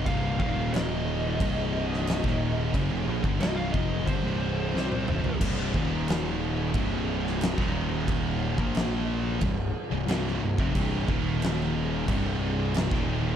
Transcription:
<<
  \new Staff \with { instrumentName = "Lead electric guitar" } { \time 4/4 \key c \minor \tempo 4 = 90 f''8 f''8 ees''2. | r4 ees''16 f''16 ees''8 c''2 | r1 | r1 |
r1 | }
  \new Staff \with { instrumentName = "Distorted electric guitar" } { \clef bass \time 4/4 \key c \minor <c, g, c>8 <ees, bes, ees>4. <c, g, c>4~ <c, g, c>16 <ees, bes, ees>8. | <fis, des>16 <f, c>16 <bes, f>16 <g, d>16 <c, g, c>8 <f, c f>8 <g, d>16 <c, g, c>8. <c g c'>8 <c, g,>16 <bes, f>16 | <c, g, c>8 <ees, bes, ees>4. <c, g, c>4~ <c, g, c>16 <ees, bes, ees>8.~ | <ees, bes, ees>8. <bes, f bes>4~ <bes, f bes>16 <c, g,>8 r16 <c, g,>16 <c, g, c>8 <c, g,>16 <f, c>16 |
<c, g, c>8 <ees, bes, ees>4. <c, g, c>4~ <c, g, c>16 <ees, bes, ees>8. | }
  \new Staff \with { instrumentName = "Distorted electric guitar" } { \clef bass \time 4/4 \key c \minor <c, g, c>8 <ees, bes, ees>4. <c, g, c>4~ <c, g, c>16 <ees, bes, ees>8. | <fis, des>16 <f, c>16 <bes, f>16 <g, d>16 <c, g, c>8 <f, c f>8 <g, d>16 <c, g, c>8. <c g c'>8 <c, g,>16 <bes, f>16 | <c, g, c>8 <ees, bes, ees>4. <c, g, c>4~ <c, g, c>16 <ees, bes, ees>8.~ | <ees, bes, ees>8. <bes, f bes>4~ <bes, f bes>16 <c, g,>8 r16 <c, g,>16 <c, g, c>8 <c, g,>16 <f, c>16 |
<c, g, c>8 <ees, bes, ees>4. <c, g, c>4~ <c, g, c>16 <ees, bes, ees>8. | }
  \new Staff \with { instrumentName = "Distorted electric guitar" } { \clef bass \time 4/4 \key c \minor <c, g, c>8 <ees, bes, ees>4. <c, g, c>4~ <c, g, c>16 <ees, bes, ees>8. | <fis, des>16 <f, c>16 <bes, f>16 <g, d>16 <c, g, c>8 <f, c f>8 <g, d>16 <c, g, c>8. <c g c'>8 <c, g,>16 <bes, f>16 | <c, g, c>8 <ees, bes, ees>4. <c, g, c>4~ <c, g, c>16 <ees, bes, ees>8.~ | <ees, bes, ees>8. <bes, f bes>4~ <bes, f bes>16 <c, g,>8 r16 <c, g,>16 <c, g, c>8 <c, g,>16 <f, c>16 |
<c, g, c>8 <ees, bes, ees>4. <c, g, c>4~ <c, g, c>16 <ees, bes, ees>8. | }
  \new Staff \with { instrumentName = "Picked electric bass" } { \clef bass \time 4/4 \key c \minor c,,8 ees,,4. c,,4~ c,,16 ees,,8. | fis,,16 f,,16 bes,,16 g,,16 c,,8 f,,8 g,,16 c,,8. c,8 c,,16 bes,,16 | c,,8 ees,,4. c,,4~ c,,16 ees,,8.~ | ees,,8. bes,,4~ bes,,16 c,,8 r16 c,,16 c,,8 c,,16 f,,16 |
c,,8 ees,,4. c,,4~ c,,16 ees,,8. | }
  \new DrumStaff \with { instrumentName = "Drums" } \drummode { \time 4/4 <cymc bd>8 bd8 <cymc sn>4 <cymc bd>8. sn16 <cymc sn>16 <bd sn>8. | <cymc bd>8. bd16 <cymc sn>8 bd8 <cymc bd>4 sn16 tommh16 toml16 tomfh16 | <cymc bd>8 bd8 <cymc sn>4 <cymc bd>8. sn16 <cymc sn>16 <bd sn>8. | <cymc bd>8. bd16 <cymc sn>4 <cymc bd>4 <cymc sn>16 sn8 bd16 |
<cymc bd>8 bd8 <cymc sn>4 <cymc bd>4 <cymc sn>16 <bd sn>8. | }
>>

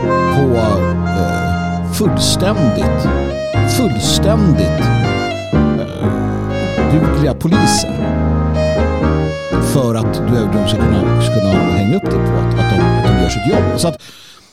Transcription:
<<
  \new Staff \with { instrumentName = "Bandoneon" } { \time 4/4 \key f \minor \tempo 4 = 120 c''8 g''8 f''16 des''16 c''8 f''4. r8 | \key aes \major r1 | r1 | r1 |
r1 | r1 | r1 | }
  \new Staff \with { instrumentName = "Violin" } { \time 4/4 \key f \minor c''8 g''8 f''16 des''16 c''8 f''4. r8 | \key aes \major r4 ees''8 c''8 des''8 ees''8 f''8. r16 | r4 ees''8 g''8 f''8 fes''8 d''8. r16 | r4 des''8 c''8 r4 aes''8 fes''8 |
r4 ees''8 c''8 des''4. r8 | r4 ees''8 c''8 d''8 ees''8 f''8. r16 | r4 g''8 aes''8 fis''8 f''8 dis''8. r16 | }
  \new Staff \with { instrumentName = "Bandoneon" } { \time 4/4 \key f \minor <ees' f' aes'>1 | \key aes \major <c' ees' aes'>4. <c' ees' aes'>8 <c' des' f'>8 r8 <c' des' f'>8 r8 | <des' ees' aes'>4. <des' ees' aes'>8 <b f' g'>8 r8 <b f' g'>8 r8 | <c' ges' aes'>4. <c' ges' aes'>8 <des' fes' aes'>8 r8 <des' fes' aes'>8 r8 |
<c' ees' aes'>4. <c' ees' aes'>8 <des' ees' g'>8 r8 <des' ees' g'>8 r8 | <c' f' aes'>4. <c' f' aes'>8 <bes d' aes'>8 r8 <bes d' aes'>8 r8 | <ees' f' g'>4. <ees' f' g'>8 <b dis' gis'>8 r8 <b dis' gis'>8 r8 | }
  \new Staff \with { instrumentName = "Grand piano" } { \clef bass \time 4/4 \key f \minor <f, c f aes ees'>1 | \key aes \major <aes,, aes, c ees aes ees'>4. <ees,, ees, c ees aes ees'>8 <des, des aes c' f'>8 r8 <aes,, aes, des aes c' f'>8 r32 c,32 des,32 d,32 | <ees, des ees aes bes ees'>4. <bes,, bes, des aes bes ees'>8 <g,, g, d g b f'>8 r8 <d, d g b f'>8 r32 f,,32 ges,,32 g,,32 | <aes,, aes, ees aes c' ges'>4. <ees,, ees, ees aes c' ges'>8 <des, des fes aes des' aes'>8 r8 <aes,, aes, fes aes des' aes'>8 r32 c,32 des,32 d,32 |
<ees, ees aes c' aes'>4. <ees, ees aes c' aes'>8 <ees, ees bes des' g'>8 r8 <bes,, bes, ees bes des' g'>8 r8 | <aes,, aes, f c' ees' aes'>4. <ees,, ees, f c' ees' aes'>8 <bes,, bes, f bes d' aes'>8 r8 <f,, f, f bes d' aes'>8 r8 | <bes,, bes, f bes ees' g'>4. <bes,, bes, f bes ees' g'>8 <b,, b, fis b dis' gis'>8 r8 <fis,, fis, fis b dis' gis'>8 r8 | }
  \new Staff \with { instrumentName = "Double bass" } { \clef bass \time 4/4 \key f \minor f,1 | \key aes \major aes,,4. ees,8 des,8 r8 aes,,8 des,8 | ees,4. bes,,8 g,,8 r8 d,8 ges,,8 | aes,,4. ees,8 des,8 r8 aes,,8 des,8 |
ees,4. ees,8 ees,8 r8 bes,,8 r8 | aes,,4. ees,8 bes,,8 r8 f,,8 r8 | bes,,4. bes,,8 b,,8 r8 fis,,8 r8 | }
>>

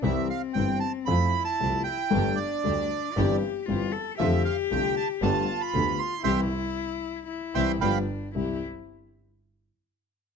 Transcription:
<<
  \new Staff \with { instrumentName = "Bandoneon" } { \time 4/4 \key c \major \tempo 4 = 116 e''8 f''8 g''8 a''8 b''8. a''8. g''8~ | g''8 d''2 r4. | e''8 f''8 g''8 a''8 a''8. b''8. c'''8 | <e'' g'' c'''>8 r2 <e'' g'' c'''>8 <f'' g'' b''>8 r8 |
r1 | }
  \new Staff \with { instrumentName = "Cello" } { \time 4/4 \key c \major c'2 e'2 | d'2 g'4 f'8 a'8 | g'2 f'2 | e'2 e'4 d'4 |
e'8 r2. r8 | }
  \new Staff \with { instrumentName = "String section" } { \time 4/4 \key c \major <g c' e'>8 r8 <g c' e'>8 r8 <a c' f'>8 r8 <a c' f'>8 r8 | <a d' g'>8 r8 <a d' g'>8 r8 <c' e' g'>8 r8 <c' e' g'>8 r8 | <d' f' a'>8 r8 <d' f' a'>8 r8 <b g' a'>8 r8 <b g' a'>8 r8 | <c' e' g'>8 r2 <c' e' g'>8 <d' f' g'>8 r8 |
<c' e' g'>8 r2. r8 | }
  \new Staff \with { instrumentName = "Grand piano" } { \clef bass \time 4/4 \key c \major <c, c e g c' g'>8 r8 <g,, g, e g c' g'>8 r8 <f, f a c' a'>8 r8 <c, c f a c' a'>8 r8 | <g,, g, g a d' a'>8 r8 <d, d g a d' a'>8 r8 <g,, g, e g c' g'>8 r8 <g,, g, e g c' g'>8 r8 | <f, d f a c' f'>8 r8 <c, c d a c' f'>8 r8 <g,, g, d a b g'>8 r8 <d, d a b g'>8 r8 | <e g c'>8 r2 <e g c'>8 <f g b>8 r8 |
<c, g c' e'>8 r2. r8 | }
  \new Staff \with { instrumentName = "Double bass" } { \clef bass \time 4/4 \key c \major c,8 r8 g,,8 r8 f,8 r8 c,8 r8 | g,,8 r8 d,8 r8 g,,8 r8 g,,8 r8 | f,8 r8 c,8 r8 g,,8 r8 d,8 r8 | c,8 r2 c,8 g,,8 r8 |
c,8 r2. r8 | }
>>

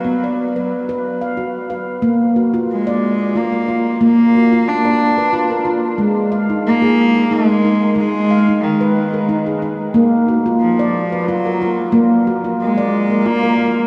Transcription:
<<
  \new Staff \with { instrumentName = "Handpan" } { \time 3/4 \tempo 4 = 91 << { f''16 d''8. r8. f''8. f''8~ | f''16 r16 ges'8. r4 bes'8. | r8 ges'8. r8 ces''8 bes'8. | r8 f''8. r8 bes'8 aes'8. |
r8 f''8. r8 bes'8 aes'8. | r8 ges'8. r8 ces''8 bes'8. | r8 ges'8. r8 bes'8 bes'8. | } \\ { r8. b'8 b'8 r16 fis'8 b'8 | r8. f'8 d''8 r16 f'8 f'8 | r8. f'8 d''8 r16 f'8 f'8 | aes8 r16 ees'8 aes'8 r16 ees'8 ees'8 |
r8. ees'8 ces''8 r16 ees'8 ees'8 | r8. f'8 d''8 r16 f'8 f'8 | r8. f'8 d''8 r16 f'8 f'8 | } >> }
  \new Staff \with { instrumentName = "Handpan" } { \time 3/4 b2 r4 | bes2 r4 | bes2 r4 | r2. |
aes2 r4 | bes2 r4 | bes2 r4 | }
  \new Staff \with { instrumentName = "Cello" } { \clef bass \time 3/4 fis2 r4 | r4 aes4 bes4 | bes4 d'4. r8 | r4 bes4 aes4 |
aes4 ees4. r8 | r4 f4 ges4 | r4 aes4 bes4 | }
>>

